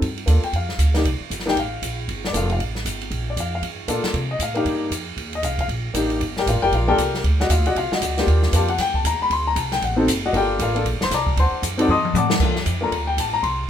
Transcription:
0.01 G2, kick, ride
0.18 ride
0.26 D#2 A#3 D4 F4 A4, kick, hi-hat pedal, ride
0.43 G5, muted upright bass stroke, ride
0.53 F2 F5, kick, ride
0.69 snare
0.79 D2, kick, hi-hat pedal, ride
0.94 A#3 D4 D#4 G4, snare, ride
1.04 C2, kick, ride
1.20 muted upright bass stroke
1.30 G1, kick, hi-hat pedal, ride
1.40 snare
1.46 A#3 D4 D#4 G4 G5, snare
1.56 A1 F5, kick, ride
1.82 A#1, kick, hi-hat pedal, ride
2.08 G1, kick, ride
2.25 D5, snare
2.33 F1 A#3 D4 F4 A4, kick, hi-hat pedal, ride
2.37 F5
2.50 F5, ride
2.59 A1, kick, ride
2.75 snare
2.85 G1, kick, hi-hat pedal, ride
3.01 ride
3.11 A#1, kick, ride
3.30 D5
3.37 F2 F5, kick, hi-hat pedal, ride
3.55 F5
3.62 G2, kick, ride
3.88 A#2 A#3 D4 F4 A4, kick, hi-hat pedal, ride
4.04 muted upright bass stroke, snare, ride
4.14 C3, kick, ride
4.31 D#5
4.39 A2 F5, kick, hi-hat pedal, ride
4.54 A#3 D4 D#4 G4 F5, ride
4.65 G2, kick, ride
4.91 F2, kick, hi-hat pedal, ride
5.17 D#2, kick, ride
5.33 D#5, ride
5.42 C2 F5, kick, hi-hat pedal, ride
5.58 F5, kick, ride
5.68 A#1, kick, ride
5.94 A1 A#3 D4 D#4 G4, kick, hi-hat pedal, ride
6.10 ride
6.20 G1, kick, ride
6.37 G4 A#4 D5 G5, snare
6.46 A1 F4 A#4 D5 F5, kick, hi-hat pedal, ride
6.55 G1
6.62 F1 G4 A#4 D5 G5
6.72 A#1 F4 A#4 D5 F5, kick, ride
6.88 A#3 D4 F4 G4 A4 A#4 D5 G5
6.98 C2, kick, hi-hat pedal, ride
7.14 snare
7.24 D2, kick, ride
7.40 F#4 D5 D#5 F#5, snare
7.49 D#2 F4 F5, kick, hi-hat pedal, ride
7.59 D2
7.66 C2 F#4 D5 D#5 F#5, ride
7.75 C2 F4 F5, kick, ride
7.92 F#4 D5 D#5 F#5, muted upright bass stroke, snare
8.01 D2, kick, hi-hat pedal, ride
8.18 A#3 D4 F4 G4, snare, ride
8.27 D#2, kick, ride
8.43 snare
8.53 F2 A#3 D4 F4 G4 A5, kick, hi-hat pedal, ride
8.68 F#5, ride
8.78 G2 G5, kick, snare, ride
8.94 A5, kick
9.04 D#2 A#5, kick, hi-hat pedal, ride
9.20 B5, muted upright bass stroke
9.30 D2 C6, kick, ride
9.47 A#5
9.56 C2 A5, kick, hi-hat pedal, ride
9.72 G5, snare, ride
9.82 A1 F#5, kick, ride
9.96 C4 D#4 F#4 A4
10.07 F#1, kick, hi-hat pedal, ride
10.26 F#4 D5 D#5 F#5
10.33 G1 A#3 D4 F4 G4 A4 A#4 G5, kick, ride
10.37 D5
10.59 A1 F4 A#4 D5 F5, kick, hi-hat pedal, ride
10.75 A#3 D4 F4 A4, ride
10.85 A#1, kick, ride
10.94 G1
11.01 F1 C5 C6, snare
11.11 C2 D5 A#5 D6, kick, snare, hi-hat pedal, ride
11.15 A5
11.27 kick
11.37 D2 C5 F#5 A5 C6, kick, ride
11.52 muted upright bass stroke
11.62 F#2, kick, hi-hat pedal, ride
11.77 C4 D#4 F#4 A4 D5 F#5 D6, ride
11.82 A5
11.88 G2 D#5 A5 C6 D#6, high tom
12.05 high tom
12.14 A2 F#5 D6, hi-hat pedal, high tom
12.18 D5 A5
12.30 snare
12.40 G2 A#3 D4 F4 A4, kick, crash
12.56 snare
12.66 F2, kick, hi-hat pedal, ride
12.81 A#3 D4 F4 A4 A#5
12.91 D2, kick, ride
13.07 G5
13.17 A1 A5, kick, hi-hat pedal, ride
13.33 A#5
13.43 C2 C6, kick, ride

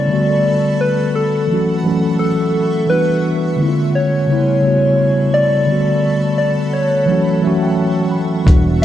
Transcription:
Already playing: C#3 G3 A3 B3 C#4 E4 A4 D5 A5 B5
0.07 D3 G3 A3 F#5
0.12 B3 F#4
0.81 B4
1.15 A4
1.47 E3 F#3 A3 A4 E5 C#6
1.52 C#4 F#4
1.83 E3 F#3 A3
1.87 C#4 A4
2.19 A4
2.86 E3 G3 B3 B4
2.90 D4 F#4
3.56 D3 G#3 A#3
3.61 C4 E4
3.68 F4
3.95 C#5
4.27 C#3 G3 A3 A4 A5 B5 C#6
4.31 B3 E4
4.62 C#3 G3 A3
4.66 B3 F#4
5.34 D5
5.66 D3 G3 A3 F#5
5.71 B3 F#4
6.38 D5
6.73 C#5
7.06 E3 F#3 A3 E5 F#5 C#6
7.10 C#4 F#4
7.41 E3 F#3 A3 E5
7.46 C#4 F#4
7.63 G5
7.79 A5
8.12 B5
8.44 E1 E3 G3 B3, kick, closed hi-hat
8.48 D4 F#4

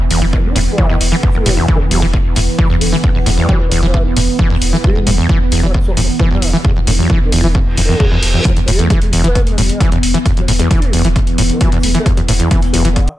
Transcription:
Already playing: E3 B3
0.10 E1 E2, open hi-hat
0.22 E1 E3
0.33 B2, kick
0.44 E1
0.55 E1 A2, open hi-hat
0.78 E3, kick
0.89 E1 E2
1.01 E1, open hi-hat
1.12 E3
1.23 E2, kick
1.34 E1 E2
1.46 E1 A2, open hi-hat
1.57 E2
1.68 E3, kick
1.80 E1
1.91 E1 E2, open hi-hat
2.02 E1 E3
2.13 B2, kick
2.25 E1
2.36 E1 A2, open hi-hat
2.58 E3, kick
2.70 E1 E2
2.81 E1, open hi-hat
2.92 E3
3.04 E2, kick
3.15 E1 E2
3.26 E1 A2, open hi-hat
3.38 E2
3.49 E3, kick
3.60 E1
3.71 E1 E2, open hi-hat
3.83 E1 E3
3.94 B2, kick
4.05 E1
4.16 E1 A2, open hi-hat
4.39 E3, kick
4.50 E1 E2
4.62 E1, open hi-hat
4.73 E3
4.84 E2, kick
4.95 E1 E2
5.07 E1 A2, open hi-hat
5.18 E2
5.29 E3, kick
5.41 E1
5.52 E1 E2, open hi-hat
5.63 E1 E3
5.74 B2, kick
5.86 E1
5.97 E1 A2, open hi-hat
6.19 E3, kick
6.31 E1 E2
6.42 E1, open hi-hat
6.53 E3
6.65 E2, kick
6.76 E1 E2
6.87 E1 A2, open hi-hat
6.99 E2
7.10 E3, kick
7.21 E1
7.32 E1 E2, open hi-hat
7.44 E1 E3
7.55 B2, kick, reverse cymbal
7.66 E1
7.77 E1 F2, open hi-hat
7.89 E2
8.00 E2, kick
8.11 E1 E2
8.22 E1, open hi-hat
8.34 E2
8.45 E2 E3 B3, kick, closed hi-hat
8.56 E1 E2, closed hi-hat
8.68 E1 A2, open hi-hat
8.79 E2, closed hi-hat
8.90 E3, kick, closed hi-hat
9.01 E1, closed hi-hat
9.13 E1 E2, open hi-hat
9.24 E1 E3, closed hi-hat
9.35 B2, kick, closed hi-hat
9.47 E1, closed hi-hat
9.58 E1 A2, open hi-hat
9.69 closed hi-hat
9.80 E3, kick, closed hi-hat
9.92 E1 E2, closed hi-hat
10.03 E1, open hi-hat
10.14 E3, closed hi-hat
10.25 E2, kick, closed hi-hat
10.37 E1 E2, closed hi-hat
10.48 E1 A2, open hi-hat
10.59 E2, closed hi-hat
10.71 E3, kick, closed hi-hat
10.82 E1, closed hi-hat
10.93 E1 E2, open hi-hat
11.05 E1 E3, closed hi-hat
11.16 B2, kick, closed hi-hat
11.27 E1, closed hi-hat
11.38 E1 A2, open hi-hat
11.50 closed hi-hat
11.61 E3, kick, closed hi-hat
11.72 E1 E2, closed hi-hat
11.83 E1, open hi-hat
11.95 E3, closed hi-hat
12.06 E2, kick, closed hi-hat
12.17 E1 E2, closed hi-hat
12.28 E1 A2, open hi-hat
12.40 E2, closed hi-hat
12.51 E3, kick, closed hi-hat
12.62 E1, closed hi-hat
12.74 E1 E2, open hi-hat
12.85 E1 E3, closed hi-hat
12.96 B2, kick, closed hi-hat

